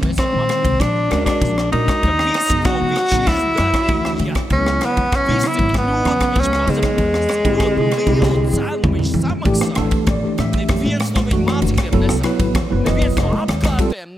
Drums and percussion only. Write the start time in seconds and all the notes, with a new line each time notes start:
0.03 kick, ride
0.18 kick, cross-stick, ride
0.49 cross-stick, ride
0.65 kick, ride
0.80 kick, cross-stick, ride
1.11 cross-stick, ride
1.26 kick, cross-stick, ride
1.42 kick, ride
1.58 cross-stick
1.73 ride
1.88 kick, cross-stick, ride
2.03 kick, ride
2.19 cross-stick
2.34 cross-stick, ride
2.50 kick, ride
2.65 kick, cross-stick, ride
2.96 cross-stick, ride
3.11 kick, ride
3.27 kick, cross-stick, ride
3.57 cross-stick, ride
3.74 kick, cross-stick, ride
3.88 kick, ride
4.05 cross-stick
4.19 ride
4.35 kick, cross-stick, ride
4.50 kick, ride
4.67 cross-stick
4.81 cross-stick, ride
4.97 kick, ride
5.12 kick, cross-stick, ride
5.43 cross-stick, ride
5.59 kick, ride
5.74 kick, cross-stick, ride
6.05 cross-stick, ride
6.20 kick, cross-stick, ride
6.35 kick, ride
6.53 cross-stick
6.67 ride
6.83 kick, cross-stick, ride
6.98 kick, ride
7.14 cross-stick
7.29 cross-stick, ride
7.45 kick, ride
7.60 kick, cross-stick, ride
7.91 cross-stick, ride
8.07 kick, ride
8.22 kick, snare
8.53 high tom
8.84 kick, mid tom
8.99 mid tom
9.14 floor tom
9.30 floor tom
9.45 kick, ride
9.61 cross-stick
9.75 cross-stick, ride, low conga
9.91 kick, ride
10.07 kick, cross-stick, ride, low conga
10.38 cross-stick, ride, low conga
10.53 kick, ride
10.68 kick, cross-stick, ride
10.86 high conga
11.00 cross-stick, ride
11.15 kick, cross-stick, ride, high conga
11.31 kick, ride
11.48 cross-stick
11.62 ride, low conga
11.77 kick, cross-stick, ride
11.93 kick, ride
12.09 cross-stick
12.23 cross-stick, ride
12.40 kick, ride
12.55 kick, cross-stick, ride, low conga
12.86 cross-stick, ride, low conga
13.02 kick, ride
13.17 kick, cross-stick, ride
13.33 high conga
13.48 cross-stick, ride
13.63 kick, cross-stick, ride, high conga
13.79 kick, ride